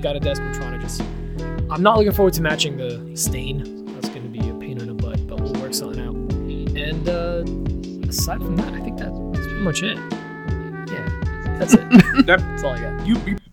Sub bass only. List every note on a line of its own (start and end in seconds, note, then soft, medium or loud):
0.00 0.18 D#1 medium
0.23 1.71 E1 loud
2.11 2.45 F#1 medium
3.27 3.60 E1 loud
5.15 5.49 D1 medium
5.93 6.26 F1 loud
6.30 7.78 F#1 loud
8.19 8.60 G1 loud
8.59 8.92 D1 medium
8.97 9.30 D#1 medium
9.35 9.68 E1 loud
11.23 11.57 D1 medium
12.00 12.34 D#1 loud
12.38 13.38 E1 loud